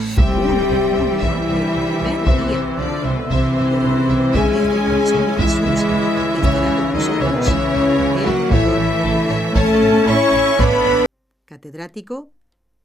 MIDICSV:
0, 0, Header, 1, 11, 480
1, 0, Start_track
1, 0, Tempo, 520833
1, 166, Time_signature, 4, 2, 24, 8
1, 10193, End_track
2, 0, Start_track
2, 0, Title_t, "Violin section"
2, 0, Program_c, 0, 48
2, 167, Note_on_c, 0, 76, 49
2, 390, Note_off_c, 0, 76, 0
2, 408, Note_on_c, 0, 76, 36
2, 482, Note_off_c, 0, 76, 0
2, 639, Note_on_c, 0, 72, 31
2, 713, Note_off_c, 0, 72, 0
2, 881, Note_on_c, 0, 76, 35
2, 955, Note_off_c, 0, 76, 0
2, 1106, Note_on_c, 0, 76, 46
2, 1340, Note_off_c, 0, 76, 0
2, 1365, Note_on_c, 0, 76, 36
2, 1439, Note_off_c, 0, 76, 0
2, 1598, Note_on_c, 0, 72, 37
2, 1672, Note_off_c, 0, 72, 0
2, 1836, Note_on_c, 0, 76, 39
2, 1910, Note_off_c, 0, 76, 0
2, 2085, Note_on_c, 0, 76, 49
2, 2310, Note_off_c, 0, 76, 0
2, 2331, Note_on_c, 0, 76, 34
2, 2405, Note_off_c, 0, 76, 0
2, 2566, Note_on_c, 0, 72, 36
2, 2640, Note_off_c, 0, 72, 0
2, 2815, Note_on_c, 0, 76, 34
2, 2888, Note_off_c, 0, 76, 0
2, 3055, Note_on_c, 0, 76, 48
2, 3276, Note_off_c, 0, 76, 0
2, 3297, Note_on_c, 0, 76, 35
2, 3371, Note_off_c, 0, 76, 0
2, 3550, Note_on_c, 0, 72, 33
2, 3624, Note_off_c, 0, 72, 0
2, 3773, Note_on_c, 0, 76, 45
2, 3846, Note_off_c, 0, 76, 0
2, 4004, Note_on_c, 0, 76, 49
2, 4230, Note_off_c, 0, 76, 0
2, 4255, Note_on_c, 0, 76, 33
2, 4329, Note_off_c, 0, 76, 0
2, 4493, Note_on_c, 0, 73, 33
2, 4566, Note_off_c, 0, 73, 0
2, 4734, Note_on_c, 0, 76, 38
2, 4807, Note_off_c, 0, 76, 0
2, 4975, Note_on_c, 0, 76, 59
2, 5195, Note_off_c, 0, 76, 0
2, 5210, Note_on_c, 0, 76, 42
2, 5284, Note_off_c, 0, 76, 0
2, 5444, Note_on_c, 0, 73, 41
2, 5518, Note_off_c, 0, 73, 0
2, 5692, Note_on_c, 0, 76, 49
2, 5766, Note_off_c, 0, 76, 0
2, 5931, Note_on_c, 0, 76, 51
2, 6152, Note_off_c, 0, 76, 0
2, 6164, Note_on_c, 0, 76, 40
2, 6237, Note_off_c, 0, 76, 0
2, 6406, Note_on_c, 0, 73, 38
2, 6480, Note_off_c, 0, 73, 0
2, 6646, Note_on_c, 0, 76, 45
2, 6719, Note_off_c, 0, 76, 0
2, 6881, Note_on_c, 0, 76, 61
2, 7106, Note_off_c, 0, 76, 0
2, 7135, Note_on_c, 0, 76, 43
2, 7209, Note_off_c, 0, 76, 0
2, 7371, Note_on_c, 0, 73, 44
2, 7444, Note_off_c, 0, 73, 0
2, 7620, Note_on_c, 0, 76, 55
2, 7693, Note_off_c, 0, 76, 0
2, 7856, Note_on_c, 0, 73, 66
2, 8074, Note_off_c, 0, 73, 0
2, 8099, Note_on_c, 0, 73, 48
2, 8172, Note_off_c, 0, 73, 0
2, 8347, Note_on_c, 0, 69, 48
2, 8421, Note_off_c, 0, 69, 0
2, 8570, Note_on_c, 0, 73, 47
2, 8643, Note_off_c, 0, 73, 0
2, 8814, Note_on_c, 0, 73, 75
2, 9033, Note_off_c, 0, 73, 0
2, 9057, Note_on_c, 0, 73, 46
2, 9131, Note_off_c, 0, 73, 0
2, 9303, Note_on_c, 0, 69, 56
2, 9377, Note_off_c, 0, 69, 0
2, 9540, Note_on_c, 0, 73, 59
2, 9614, Note_off_c, 0, 73, 0
2, 9780, Note_on_c, 0, 73, 61
2, 9997, Note_off_c, 0, 73, 0
2, 10016, Note_on_c, 0, 73, 46
2, 10090, Note_off_c, 0, 73, 0
2, 10193, End_track
3, 0, Start_track
3, 0, Title_t, "Violin section"
3, 0, Program_c, 1, 48
3, 164, Note_on_c, 1, 79, 60
3, 1091, Note_off_c, 1, 79, 0
3, 1125, Note_on_c, 1, 76, 54
3, 2085, Note_on_c, 1, 72, 48
3, 2088, Note_off_c, 1, 76, 0
3, 2558, Note_off_c, 1, 72, 0
3, 2559, Note_on_c, 1, 74, 50
3, 2799, Note_on_c, 1, 72, 49
3, 2800, Note_off_c, 1, 74, 0
3, 2918, Note_on_c, 1, 71, 44
3, 2925, Note_off_c, 1, 72, 0
3, 3033, Note_on_c, 1, 72, 60
3, 3044, Note_off_c, 1, 71, 0
3, 3982, Note_off_c, 1, 72, 0
3, 4003, Note_on_c, 1, 80, 63
3, 4961, Note_on_c, 1, 76, 64
3, 4965, Note_off_c, 1, 80, 0
3, 5904, Note_off_c, 1, 76, 0
3, 5925, Note_on_c, 1, 73, 60
3, 6400, Note_on_c, 1, 75, 59
3, 6405, Note_off_c, 1, 73, 0
3, 6638, Note_off_c, 1, 75, 0
3, 6641, Note_on_c, 1, 73, 58
3, 6763, Note_off_c, 1, 73, 0
3, 6765, Note_on_c, 1, 71, 59
3, 6882, Note_on_c, 1, 73, 69
3, 6885, Note_off_c, 1, 71, 0
3, 7601, Note_on_c, 1, 78, 63
3, 7603, Note_off_c, 1, 73, 0
3, 7843, Note_off_c, 1, 78, 0
3, 7844, Note_on_c, 1, 76, 68
3, 8785, Note_off_c, 1, 76, 0
3, 8804, Note_on_c, 1, 81, 78
3, 9275, Note_off_c, 1, 81, 0
3, 9288, Note_on_c, 1, 85, 80
3, 9762, Note_on_c, 1, 83, 83
3, 9767, Note_off_c, 1, 85, 0
3, 10193, Note_off_c, 1, 83, 0
3, 10193, End_track
4, 0, Start_track
4, 0, Title_t, "Woodwind section"
4, 0, Program_c, 2, 71
4, 160, Note_on_c, 2, 64, 45
4, 162, Note_on_c, 2, 76, 46
4, 164, Note_on_c, 2, 72, 45
4, 3970, Note_off_c, 2, 64, 0
4, 3971, Note_off_c, 2, 76, 0
4, 3972, Note_off_c, 2, 72, 0
4, 4004, Note_on_c, 2, 76, 52
4, 4005, Note_on_c, 2, 61, 51
4, 4007, Note_on_c, 2, 68, 52
4, 4010, Note_on_c, 2, 64, 50
4, 7681, Note_off_c, 2, 61, 0
4, 7681, Note_off_c, 2, 64, 0
4, 7681, Note_off_c, 2, 68, 0
4, 7681, Note_off_c, 2, 76, 0
4, 7838, Note_on_c, 2, 76, 67
4, 7839, Note_on_c, 2, 64, 69
4, 7842, Note_on_c, 2, 69, 66
4, 7842, Note_on_c, 2, 73, 65
4, 10193, Note_off_c, 2, 64, 0
4, 10193, Note_off_c, 2, 69, 0
4, 10193, Note_off_c, 2, 73, 0
4, 10193, Note_off_c, 2, 76, 0
4, 10193, End_track
5, 0, Start_track
5, 0, Title_t, "French horn section"
5, 0, Program_c, 3, 60
5, 173, Note_on_c, 3, 67, 67
5, 1095, Note_off_c, 3, 67, 0
5, 1146, Note_on_c, 3, 64, 57
5, 2080, Note_off_c, 3, 64, 0
5, 2094, Note_on_c, 3, 60, 60
5, 2563, Note_off_c, 3, 60, 0
5, 2566, Note_on_c, 3, 62, 56
5, 2803, Note_off_c, 3, 62, 0
5, 2816, Note_on_c, 3, 60, 52
5, 2933, Note_off_c, 3, 60, 0
5, 2937, Note_on_c, 3, 59, 48
5, 3051, Note_off_c, 3, 59, 0
5, 3051, Note_on_c, 3, 60, 67
5, 3991, Note_off_c, 3, 60, 0
5, 4003, Note_on_c, 3, 68, 70
5, 4963, Note_on_c, 3, 64, 68
5, 4965, Note_off_c, 3, 68, 0
5, 5905, Note_off_c, 3, 64, 0
5, 5915, Note_on_c, 3, 61, 70
5, 6400, Note_off_c, 3, 61, 0
5, 6403, Note_on_c, 3, 63, 63
5, 6643, Note_on_c, 3, 61, 68
5, 6644, Note_off_c, 3, 63, 0
5, 6764, Note_off_c, 3, 61, 0
5, 6777, Note_on_c, 3, 59, 61
5, 6889, Note_on_c, 3, 61, 72
5, 6891, Note_off_c, 3, 59, 0
5, 7601, Note_on_c, 3, 66, 76
5, 7607, Note_off_c, 3, 61, 0
5, 7843, Note_off_c, 3, 66, 0
5, 7845, Note_on_c, 3, 64, 77
5, 8657, Note_off_c, 3, 64, 0
5, 8813, Note_on_c, 3, 69, 90
5, 9280, Note_off_c, 3, 69, 0
5, 9287, Note_on_c, 3, 73, 98
5, 9755, Note_on_c, 3, 71, 95
5, 9757, Note_off_c, 3, 73, 0
5, 10193, Note_off_c, 3, 71, 0
5, 10193, End_track
6, 0, Start_track
6, 0, Title_t, "Viola section"
6, 0, Program_c, 4, 48
6, 159, Note_on_c, 4, 60, 53
6, 1088, Note_off_c, 4, 60, 0
6, 1124, Note_on_c, 4, 55, 56
6, 2088, Note_off_c, 4, 55, 0
6, 2094, Note_on_c, 4, 52, 49
6, 2563, Note_off_c, 4, 52, 0
6, 2573, Note_on_c, 4, 53, 46
6, 2810, Note_on_c, 4, 52, 48
6, 2812, Note_off_c, 4, 53, 0
6, 2929, Note_on_c, 4, 50, 44
6, 2930, Note_off_c, 4, 52, 0
6, 3047, Note_off_c, 4, 50, 0
6, 3051, Note_on_c, 4, 52, 58
6, 4010, Note_off_c, 4, 52, 0
6, 4018, Note_on_c, 4, 61, 59
6, 4968, Note_on_c, 4, 56, 63
6, 4972, Note_off_c, 4, 61, 0
6, 5925, Note_on_c, 4, 52, 58
6, 5927, Note_off_c, 4, 56, 0
6, 6396, Note_off_c, 4, 52, 0
6, 6405, Note_on_c, 4, 54, 62
6, 6641, Note_off_c, 4, 54, 0
6, 6644, Note_on_c, 4, 52, 56
6, 6762, Note_off_c, 4, 52, 0
6, 6768, Note_on_c, 4, 51, 56
6, 6884, Note_off_c, 4, 51, 0
6, 6885, Note_on_c, 4, 52, 63
6, 7590, Note_off_c, 4, 52, 0
6, 7610, Note_on_c, 4, 58, 66
6, 7847, Note_off_c, 4, 58, 0
6, 7856, Note_on_c, 4, 57, 61
6, 8810, Note_on_c, 4, 61, 76
6, 8811, Note_off_c, 4, 57, 0
6, 9281, Note_on_c, 4, 64, 83
6, 9288, Note_off_c, 4, 61, 0
6, 9757, Note_on_c, 4, 62, 73
6, 9764, Note_off_c, 4, 64, 0
6, 10193, Note_off_c, 4, 62, 0
6, 10193, End_track
7, 0, Start_track
7, 0, Title_t, "Cello section"
7, 0, Program_c, 5, 48
7, 161, Note_on_c, 5, 55, 49
7, 1089, Note_off_c, 5, 55, 0
7, 1122, Note_on_c, 5, 52, 54
7, 2087, Note_off_c, 5, 52, 0
7, 2089, Note_on_c, 5, 48, 50
7, 2566, Note_on_c, 5, 50, 45
7, 2570, Note_off_c, 5, 48, 0
7, 2808, Note_off_c, 5, 50, 0
7, 2810, Note_on_c, 5, 48, 44
7, 2928, Note_off_c, 5, 48, 0
7, 2932, Note_on_c, 5, 47, 42
7, 3050, Note_on_c, 5, 48, 50
7, 3051, Note_off_c, 5, 47, 0
7, 3991, Note_off_c, 5, 48, 0
7, 4006, Note_on_c, 5, 56, 51
7, 4965, Note_on_c, 5, 52, 61
7, 4967, Note_off_c, 5, 56, 0
7, 5906, Note_off_c, 5, 52, 0
7, 5921, Note_on_c, 5, 49, 53
7, 6401, Note_on_c, 5, 51, 52
7, 6403, Note_off_c, 5, 49, 0
7, 6643, Note_off_c, 5, 51, 0
7, 6646, Note_on_c, 5, 49, 52
7, 6763, Note_on_c, 5, 47, 54
7, 6766, Note_off_c, 5, 49, 0
7, 6882, Note_off_c, 5, 47, 0
7, 6883, Note_on_c, 5, 49, 64
7, 7601, Note_on_c, 5, 54, 58
7, 7604, Note_off_c, 5, 49, 0
7, 7843, Note_off_c, 5, 54, 0
7, 7846, Note_on_c, 5, 52, 57
7, 8803, Note_on_c, 5, 57, 81
7, 8805, Note_off_c, 5, 52, 0
7, 9275, Note_off_c, 5, 57, 0
7, 9281, Note_on_c, 5, 61, 76
7, 9764, Note_off_c, 5, 61, 0
7, 9768, Note_on_c, 5, 59, 75
7, 10193, Note_off_c, 5, 59, 0
7, 10193, End_track
8, 0, Start_track
8, 0, Title_t, "Double bass section"
8, 0, Program_c, 6, 48
8, 161, Note_on_c, 6, 36, 43
8, 235, Note_off_c, 6, 36, 0
8, 410, Note_on_c, 6, 36, 33
8, 484, Note_off_c, 6, 36, 0
8, 645, Note_on_c, 6, 36, 34
8, 719, Note_off_c, 6, 36, 0
8, 894, Note_on_c, 6, 36, 36
8, 967, Note_off_c, 6, 36, 0
8, 1134, Note_on_c, 6, 36, 47
8, 1208, Note_off_c, 6, 36, 0
8, 1376, Note_on_c, 6, 36, 35
8, 1450, Note_off_c, 6, 36, 0
8, 1609, Note_on_c, 6, 36, 31
8, 1682, Note_off_c, 6, 36, 0
8, 1851, Note_on_c, 6, 36, 37
8, 1925, Note_off_c, 6, 36, 0
8, 2091, Note_on_c, 6, 36, 48
8, 2165, Note_off_c, 6, 36, 0
8, 2332, Note_on_c, 6, 36, 35
8, 2406, Note_off_c, 6, 36, 0
8, 2573, Note_on_c, 6, 36, 38
8, 2647, Note_off_c, 6, 36, 0
8, 2812, Note_on_c, 6, 36, 35
8, 2886, Note_off_c, 6, 36, 0
8, 3058, Note_on_c, 6, 36, 53
8, 3132, Note_off_c, 6, 36, 0
8, 3298, Note_on_c, 6, 36, 40
8, 3372, Note_off_c, 6, 36, 0
8, 3539, Note_on_c, 6, 36, 35
8, 3612, Note_off_c, 6, 36, 0
8, 3772, Note_on_c, 6, 36, 36
8, 3845, Note_off_c, 6, 36, 0
8, 4007, Note_on_c, 6, 37, 51
8, 4081, Note_off_c, 6, 37, 0
8, 4246, Note_on_c, 6, 37, 39
8, 4320, Note_off_c, 6, 37, 0
8, 4490, Note_on_c, 6, 37, 40
8, 4564, Note_off_c, 6, 37, 0
8, 4726, Note_on_c, 6, 37, 39
8, 4800, Note_off_c, 6, 37, 0
8, 4968, Note_on_c, 6, 37, 59
8, 5042, Note_off_c, 6, 37, 0
8, 5209, Note_on_c, 6, 37, 42
8, 5283, Note_off_c, 6, 37, 0
8, 5446, Note_on_c, 6, 37, 35
8, 5520, Note_off_c, 6, 37, 0
8, 5686, Note_on_c, 6, 37, 42
8, 5760, Note_off_c, 6, 37, 0
8, 5929, Note_on_c, 6, 37, 58
8, 6002, Note_off_c, 6, 37, 0
8, 6165, Note_on_c, 6, 37, 39
8, 6239, Note_off_c, 6, 37, 0
8, 6400, Note_on_c, 6, 37, 42
8, 6474, Note_off_c, 6, 37, 0
8, 6644, Note_on_c, 6, 37, 46
8, 6717, Note_off_c, 6, 37, 0
8, 6879, Note_on_c, 6, 37, 58
8, 6952, Note_off_c, 6, 37, 0
8, 7132, Note_on_c, 6, 37, 46
8, 7205, Note_off_c, 6, 37, 0
8, 7363, Note_on_c, 6, 37, 45
8, 7437, Note_off_c, 6, 37, 0
8, 7609, Note_on_c, 6, 37, 47
8, 7683, Note_off_c, 6, 37, 0
8, 7848, Note_on_c, 6, 33, 67
8, 7922, Note_off_c, 6, 33, 0
8, 8089, Note_on_c, 6, 33, 49
8, 8162, Note_off_c, 6, 33, 0
8, 8333, Note_on_c, 6, 33, 50
8, 8407, Note_off_c, 6, 33, 0
8, 8571, Note_on_c, 6, 33, 45
8, 8645, Note_off_c, 6, 33, 0
8, 8806, Note_on_c, 6, 33, 75
8, 8880, Note_off_c, 6, 33, 0
8, 9042, Note_on_c, 6, 33, 53
8, 9116, Note_off_c, 6, 33, 0
8, 9281, Note_on_c, 6, 33, 48
8, 9355, Note_off_c, 6, 33, 0
8, 9517, Note_on_c, 6, 33, 52
8, 9590, Note_off_c, 6, 33, 0
8, 9759, Note_on_c, 6, 33, 72
8, 9833, Note_off_c, 6, 33, 0
8, 10009, Note_on_c, 6, 33, 51
8, 10083, Note_off_c, 6, 33, 0
8, 10193, End_track
9, 0, Start_track
9, 0, Title_t, "Impact"
9, 0, Program_c, 7, 103
9, 162, Note_on_c, 7, 60, 51
9, 2088, Note_off_c, 7, 60, 0
9, 10193, End_track
10, 0, Start_track
10, 0, Title_t, "Reverse cymbal"
10, 0, Program_c, 8, 119
10, 0, Note_on_c, 8, 60, 41
10, 164, Note_off_c, 8, 60, 0
10, 10193, End_track
11, 0, Start_track
11, 0, Title_t, "Taiko and cinematic ensemble drums"
11, 161, Note_on_c, 9, 41, 77
11, 254, Note_off_c, 9, 41, 0
11, 1127, Note_on_c, 9, 41, 66
11, 1219, Note_off_c, 9, 41, 0
11, 2088, Note_on_c, 9, 41, 81
11, 2180, Note_off_c, 9, 41, 0
11, 3046, Note_on_c, 9, 41, 67
11, 3138, Note_off_c, 9, 41, 0
11, 4006, Note_on_c, 9, 41, 72
11, 4098, Note_off_c, 9, 41, 0
11, 4969, Note_on_c, 9, 41, 75
11, 5061, Note_off_c, 9, 41, 0
11, 5929, Note_on_c, 9, 41, 74
11, 6021, Note_off_c, 9, 41, 0
11, 6890, Note_on_c, 9, 41, 70
11, 6982, Note_off_c, 9, 41, 0
11, 7847, Note_on_c, 9, 41, 87
11, 7939, Note_off_c, 9, 41, 0
11, 8805, Note_on_c, 9, 41, 77
11, 8897, Note_off_c, 9, 41, 0
11, 9762, Note_on_c, 9, 41, 87
11, 9854, Note_off_c, 9, 41, 0
11, 10193, End_track
0, 0, End_of_file